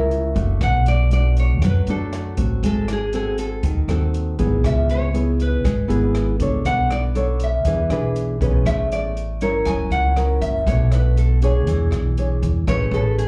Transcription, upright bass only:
0.00 0.33 C#2 medium
0.36 0.62 F#1 medium
0.61 1.62 B1 medium
1.62 1.85 F#2 medium
1.87 2.34 F#2 medium
2.37 2.63 A1 medium
2.63 3.65 G#1 medium
3.63 3.87 D#2 medium
3.88 4.35 D#2 medium
4.39 4.64 G#1 medium
4.64 5.64 C#2 medium
5.64 5.88 G#1 medium
5.90 6.36 G#1 medium
6.40 6.65 C#2 medium
6.65 7.65 B1 medium
7.65 7.88 E2 medium
7.90 8.37 B1 medium
8.41 8.66 B1 medium
8.66 9.66 A1 medium
9.66 9.90 F#1 medium
9.90 10.38 C#2 medium
10.41 10.68 F#1 medium
10.66 11.67 B1 medium
11.67 11.90 E2 medium
11.91 12.38 B1 medium
12.43 12.66 E2 medium
12.67 12.91 A1 loud
12.91 13.27 A1 loud

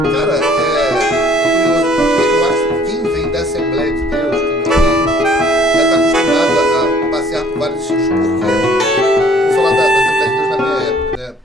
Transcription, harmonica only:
0.41 0.48 A4 medium
0.41 0.48 B4 medium
0.41 0.77 D5 medium
0.76 0.92 E5 medium
0.95 1.11 G5 medium
1.12 1.85 E5 loud
1.83 2.87 B4 loud
4.70 4.77 A4 medium
4.70 4.78 B4 medium
4.70 5.05 D5 medium
5.06 5.23 E5 medium
5.24 5.43 G5 loud
5.42 6.11 E5 loud
6.14 6.20 F#4 medium
6.14 6.21 G#4 medium
6.14 7.18 B4 loud
8.47 8.85 B4 medium
8.84 9.00 C#5 medium
9.02 9.18 E5 medium
9.20 9.58 F#5 medium
9.56 10.60 A5 loud

